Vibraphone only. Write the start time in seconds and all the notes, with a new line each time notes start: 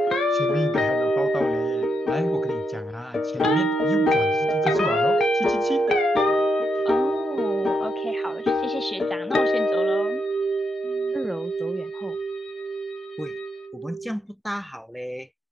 0.07 F4
0.74 G4
3.44 D#4
4.08 A#4
4.64 G4
4.76 G#4
5.18 A#4
5.88 G#4
6.15 G4
9.34 G4